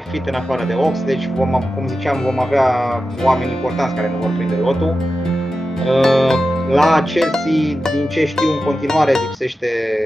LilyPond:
<<
  \new Staff \with { instrumentName = "Five-string banjo" } { \time 3/4 \key f \major \tempo 4 = 116 r2. | r2. | r2. | r2 r8 a'8 |
c''4 d''8. e''16 f''4 | d''4 c''4 bes'8 bes'8 | }
  \new Staff \with { instrumentName = "Steel-string acoustic guitar" } { \time 3/4 \key f \major << { r8 c'8 a'8 a4. | r8 d'8 a'8 bes4. | <f c' d' f'>8 d'8 f'8 c'8 d'8 c'8 | r8 c'8 a'8 a8 c'8 a8 |
<f a c' a'>8 c'8 a'2 | r8 d'8 a'2 | } \\ { f,4 f4. f,8 | g,4 g4 a,8 g,8 | f,4 f4 f4 | f,4 f4 f4 |
f,4. f4 f,8 | g,4. g8 a,8 g,8 | } >> }
>>